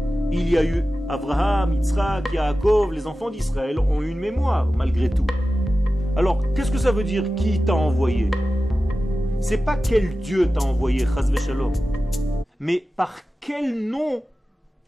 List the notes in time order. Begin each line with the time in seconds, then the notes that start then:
Already playing: D1 D4 G4 A4 C5 E5 F5
0.57 D1
0.74 kick
1.33 A1
2.08 G1, kick
2.25 cross-stick
2.63 kick
3.39 D1
3.77 G1 G3, kick
4.35 D2 G4
4.74 kick
5.12 C2, kick
5.29 cross-stick
5.67 G1, kick
6.64 G1
6.81 kick
7.40 D2
8.15 C2, kick
8.33 cross-stick
8.70 D2, kick
8.91 D1
9.84 D1 D4, kick, shaker
10.20 F5
10.36 C5
10.43 A1 A4
10.60 shaker
10.81 kick
10.99 shaker
11.19 G1, kick
11.37 cross-stick, shaker
11.58 E5
11.74 D1, kick, shaker
12.13 shaker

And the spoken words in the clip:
Il y a eu Abraham, Yitzhak, Yaakov, les enfants d'Israël ont une mémoire malgré tout. Alors, qu'est-ce que ça veut dire qui t'a envoyé? C'est pas quel Dieu t'a envoyé, Chazve Shalom, mais par quel nom